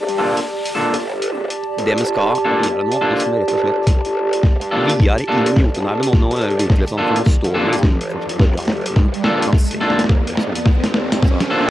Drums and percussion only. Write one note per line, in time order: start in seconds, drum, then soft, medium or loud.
0.09 closed hi-hat soft
0.37 closed hi-hat medium
0.65 closed hi-hat medium
0.94 closed hi-hat medium
1.22 closed hi-hat medium
1.50 closed hi-hat medium
1.78 closed hi-hat soft
1.98 closed hi-hat medium
2.35 closed hi-hat soft
2.63 closed hi-hat medium
2.92 closed hi-hat medium
3.20 closed hi-hat medium
3.48 closed hi-hat soft
3.87 kick medium
3.87 snare medium
3.87 closed hi-hat medium
4.05 closed hi-hat soft
4.33 closed hi-hat medium
4.43 kick loud
4.43 snare soft
4.61 closed hi-hat soft
4.89 closed hi-hat medium
5.00 kick loud
5.00 snare medium
5.18 closed hi-hat soft
5.46 closed hi-hat medium
5.56 kick loud
5.56 snare medium
5.75 closed hi-hat soft
6.03 closed hi-hat medium
6.13 kick medium
6.13 snare medium
6.31 closed hi-hat soft
6.36 closed hi-hat soft
6.41 closed hi-hat soft
6.50 closed hi-hat soft
6.59 closed hi-hat medium
6.70 kick loud
6.70 snare medium
6.88 closed hi-hat soft
7.16 closed hi-hat medium
7.26 kick loud
7.26 snare medium
7.44 closed hi-hat medium
7.73 closed hi-hat medium
7.83 kick medium
7.83 snare medium
8.01 closed hi-hat medium
8.29 closed hi-hat medium
8.39 kick loud
8.39 snare medium
8.57 closed hi-hat soft
8.60 closed hi-hat soft
8.63 closed hi-hat soft
8.65 snare medium
8.65 closed hi-hat soft
8.72 closed hi-hat soft
8.77 closed hi-hat soft
8.81 closed hi-hat soft
8.86 closed hi-hat medium
8.96 kick loud
8.96 snare medium
9.14 closed hi-hat soft
9.24 snare medium
9.42 closed hi-hat medium
9.53 kick loud
9.53 snare medium
9.71 closed hi-hat medium
9.81 snare soft
9.90 snare medium
9.99 snare medium
9.99 closed hi-hat medium
10.04 snare medium
10.09 kick loud
10.09 snare medium
10.27 closed hi-hat medium
10.37 snare medium
10.55 closed hi-hat medium
10.66 kick loud
10.66 snare medium
10.84 snare medium
10.84 closed hi-hat soft
10.94 snare loud
11.12 snare medium
11.12 closed hi-hat medium
11.23 kick loud
11.23 snare medium
11.41 snare medium
11.41 closed hi-hat soft